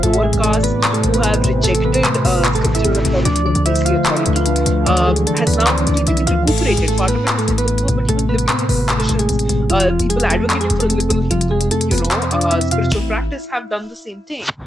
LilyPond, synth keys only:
\new Staff \with { instrumentName = "Synth keys" } { \time 4/4 \key a \minor \tempo 4 = 149 <a a'>8 <gis gis'>8 <a a'>8 <b b'>8. <a a'>8 <b b'>4~ <b b'>16 | <a a'>8 <b b'>8 <c' c''>8 <b b'>8. <a a'>8 <e' e''>4~ <e' e''>16 | <d' d''>8 <d' d''>8 <e' e''>8 <f' f''>8. <e' e''>8 <f' f''>4~ <f' f''>16 | <d' d''>8 <gis gis'>8 <a a'>8 <b b'>8 <c' c''>8 <d' d''>8 <e' e''>8 <f' f''>8 |
<a a'>8 <gis gis'>8 <a a'>8 <b b'>8. <a a'>8 <b b'>4~ <b b'>16 | <a a'>8 <b b'>8 <c' c''>8 <b b'>8. <a a'>8 <gis gis'>4~ <gis gis'>16 | <f f'>8 <f f'>8 <gis gis'>8 <a a'>8. <gis gis'>8 <a a'>4~ <a a'>16 | <f f'>8 <gis gis'>8 <a a'>8 <b b'>8 <c' c''>8 <d' d''>8 <e' e''>8 <f' f''>8 |
e'8 r2. r8 | }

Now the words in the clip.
lower castes who have rejected uh, scriptural authority and priestly authority, um, has now completely been recuperated. Part of it is Hindutva, but even liberal Hindu traditions, uh, people advocating for a liberal Hindu, you know, uh, spiritual practice have done the same thing.